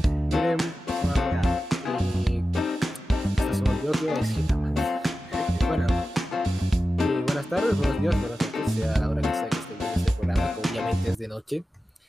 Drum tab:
HH |xxxoxoxo|xoxoxoxo|xxxoxoxo|xxxoxoxo|
CP |--x---x-|--x---x-|--x---x-|--x---x-|
SD |--o---o-|--o---o-|--o---o-|--o---o-|
BD |o---oo--|o--ooo--|o---oo--|o---oo--|

HH |xxxoxoxo|
CP |--x---x-|
SD |--o---o-|
BD |o---oo--|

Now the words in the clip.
Miren, um, eh, hasta se me olvidó que iba a decir la man. bueno, eh, buenas tardes, buenos días, buenas noches, sea a la hora que sea que estén viendo este programa, que obviamente es de noche.